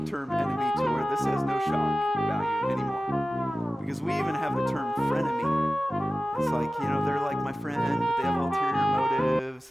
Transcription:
0.28 G#1 F4
0.44 G4
0.57 G#4
0.74 D#2 C5
0.87 A#4
0.99 G#4
1.20 C#2 G4
1.36 F4
1.47 G4
1.66 D#2 G#4
2.13 G#1 G4
2.30 G#4
2.39 A#4
2.61 C2 C5
2.77 G#4
2.88 G4
3.08 C#2 F4
3.31 C2
3.54 A#1
3.78 G#1
4.01 G#1
4.08 F4
4.20 G4
4.30 G#4
4.49 C2
4.54 C5
4.65 A#4 C5
4.71 A#4
4.76 G#4
4.97 C#2 A#4
5.11 C5
5.24 A#4
5.42 D#2 C#5
5.90 G#1 F4
6.00 G4
6.11 G#4
6.36 D#2 C5
6.47 A#4
6.74 A#4
6.80 G#1 G#4
7.31 C2
7.54 A#1
7.75 A#1 A#4
7.89 A#4
8.00 A#4
8.22 F2 G#4
8.34 G4
8.39 F4
8.51 G4
8.71 G#1 G#4
8.98 A#4
9.18 D#2 C5

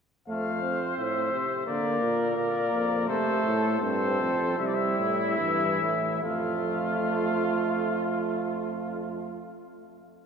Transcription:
0.28 F2 A3 C5 F5
0.63 C4
0.97 A2 E5
1.32 C3
1.67 D3 A#3 A#4 D5
2.02 A#2
2.36 A#2 A#3 D5
2.72 F2
3.08 C3 A3 A4 C5
3.44 A2
3.82 G2 C4 A4 C5
4.20 F2
4.58 C3 G3 E4 E5
4.66 D5
4.75 E5
4.98 A2
5.39 G2 E3
5.81 A2
6.23 F2 A3 F4 F5

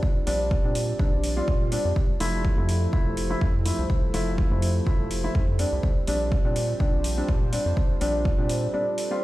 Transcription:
Already playing: G3 C4 D4 F4 G4
0.03 D5, kick
0.27 A#1 G3 C4 D4, open hi-hat
0.51 kick
0.64 A#2 G3 C4 D4
0.75 open hi-hat
0.99 G3 C4 D4, kick
1.12 A#1
1.24 open hi-hat
1.36 G3 C4 F4
1.48 A#2, kick
1.72 G3 C4 D4, open hi-hat
1.85 F2
1.96 E4 A4 C5, kick
2.20 F1 F3 A3 E4, open hi-hat
2.45 kick
2.57 F2 F3 A3 E4
2.69 open hi-hat
2.93 F3 A3 E4, kick
3.06 F1
3.17 open hi-hat
3.30 F3 A3 E4
3.41 F2, kick
3.65 F3 A3 E4, open hi-hat
3.79 C2
3.90 kick
4.14 F1 F3 A3 E4, open hi-hat
4.38 kick
4.51 F2 F3 A3 E4
4.62 open hi-hat
4.86 F3 A3 E4, kick
5.00 F1
5.11 open hi-hat
5.24 F3 A3 E4
5.35 F2, kick
5.59 G3 C4 D4, open hi-hat
5.72 C2
5.83 D4 F4 G4 C5, kick
6.07 A#1 G3 C4 D4, open hi-hat
6.32 kick
6.45 A#2 G3 C4 D4
6.56 open hi-hat
6.80 G3 C4 D4, kick
6.93 A#1
7.04 open hi-hat
7.17 G3 C4 D4
7.29 A#2, kick
7.52 G3 C4 D4, open hi-hat
7.66 F2
7.77 A4, kick
8.01 A#1 G3 C4 D4, open hi-hat
8.25 kick
8.38 A#2 G3 C4 D4
8.49 open hi-hat
8.73 G3 C4 D4
8.98 open hi-hat
9.11 G3 C4 F4

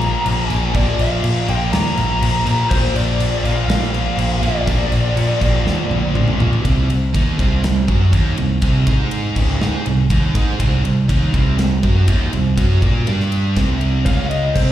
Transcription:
Already playing: A#2 F3 A#3 A#5
0.01 crash
0.25 A#1 A#2 F3 A#3, crash
0.48 A#1 F3 A#3 G#5, crash
0.54 A#2
0.73 A#1 A#2 F3 A#3 D5, kick, crash
0.77 A#3
0.99 A#1 F5, crash
1.23 A#2, crash
1.48 A#1 A#2 F3 A#3 G5, crash
1.72 D#2 A#5, snare, crash
1.86 snare
1.97 A#1, crash
2.21 A#1 A#2 F3 A#3, crash
2.46 A#2 F3 A#3, crash
2.70 A#1 A#2 F3 A#3 C5, kick, crash
2.95 A#1 D5, crash
3.19 A#1, crash
3.43 A#1 A#2 F3 A#3 F5, crash
3.47 A#2
3.68 A#1 F5, snare, crash
3.83 snare
3.94 crash
4.16 A#1 A#2 F3 A#3, crash
4.42 A#1 A#2 F3 A#3 D5, crash
4.66 A#1 A#2 F3 A#3, kick, crash
4.70 A#3
4.92 A#1, crash
5.16 A#2, crash
5.40 A#1 A#2 F3 A#3, kick, crash
5.66 D#2, snare
5.91 A#1, high tom
6.14 A#1 A#2 F3 A#3, mid tom
6.28 mid tom
6.40 A#2 F3 A#3, floor tom
6.53 floor tom
6.65 C2 C3 G3 C4, kick, ride
6.90 C2 C3 G3, ride
7.13 D#2 D#3 A#3 D#4, kick, ride
7.39 C2 C3 G3 C4, kick, ride
7.64 C2 C3 G3, snare, ride
7.87 F#2 F#3 C#4 F#4, kick, ride
8.12 D#2 D#3 A#3 D#4, kick, ride
8.37 C2 C3 G3, ride
8.61 C2 C3 G3 C4, kick, ride
8.86 G#2 G#3 D#4 G#4, kick, ride
9.11 ride
9.36 C#2 C#3 G#3 C#4, kick, crash
9.60 G#2 G#3 D#4 G#4, snare
9.86 C2 C3 G3, ride
10.10 D#2 D#3 A#3 D#4, kick, ride
10.35 G#2 G#3 D#4 G#4, kick, ride
10.59 C2 C3 G3 C4, kick, ride
10.84 C2 C3 G3, ride
11.08 D#2 D#3 A#3 D#4, kick, ride
11.33 C2 C3 G3 C4, kick, ride
11.58 C2 C3 G3, snare, ride
11.83 F#2 F#3 C#4 F#4, kick, ride
12.08 D#2 D#3 A#3 D#4, kick, ride
12.33 C2 C3 G3, ride
12.57 F#2 F#3 C#4 F#4, kick, ride
12.82 A#2 A#3 F4 A#4, kick, ride
13.07 G2 G3 D4 G4, ride
13.20 snare
13.32 ride
13.56 C2 C3 G3 C4, kick, snare, ride
13.81 ride
14.06 C#2 C#3 G#3 C#4 F5, kick, ride
14.30 D#5, ride
14.54 C2 C3 G3 C4 C5, kick, crash

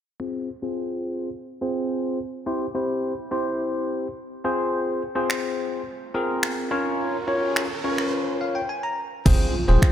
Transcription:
0.20 C4 F4 G#4 C5
0.62 C4 F4 G#4 C5
1.61 C4 F4 G#4 C5
2.46 C4 E4 G4 C5
2.75 C4 E4 G4 C5
3.31 C4 E4 G4 C5
4.44 C4 F4 G#4 C5
4.73 riser
5.15 C4 F4 G#4 C5
5.30 finger snap
6.14 C4 F4 G#4 A#4
6.43 finger snap
6.71 C#4 F4 A#4 C#5
7.27 C#4 F4 A#4 C#5
7.56 finger snap
7.84 C#4 F4 A#4 C#5
7.98 finger snap
8.41 F5
8.55 G5
8.69 G#5
8.83 A#5
9.25 F1 C3 F3 G#3 C4 F4 G#4 C5, kick, crash, impact
9.68 D#1 C4 F4 G#4 C5
9.82 finger snap, kick

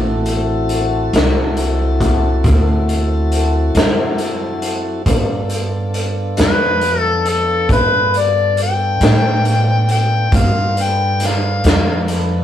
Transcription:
Already playing: A1 C4 E4 F#4 A4
0.26 closed hi-hat
0.69 closed hi-hat
1.13 C2, snare, closed hi-hat
1.57 closed hi-hat
2.01 kick, closed hi-hat
2.44 D2, kick, closed hi-hat
2.89 closed hi-hat
3.32 closed hi-hat
3.75 F#2, snare, closed hi-hat
4.18 closed hi-hat
4.62 closed hi-hat
5.06 G2 B3 D4 F4 A4, kick, closed hi-hat
5.50 closed hi-hat
5.94 closed hi-hat
6.37 F2, snare, closed hi-hat
6.42 B4
6.81 closed hi-hat
7.00 A4
7.25 A4, closed hi-hat
7.69 G2 B4, kick, closed hi-hat
8.14 D5, closed hi-hat
8.57 closed hi-hat
8.63 G5
9.00 A2, snare, closed hi-hat
9.45 closed hi-hat
9.89 G5, closed hi-hat
10.31 G2 D#4 F#4 A#4 C5, kick, closed hi-hat
10.36 F5
10.75 D4 F4 A4 B4, closed hi-hat
10.82 G5
11.20 snare, closed hi-hat
11.26 F5
11.64 F2, snare, closed hi-hat
12.08 closed hi-hat

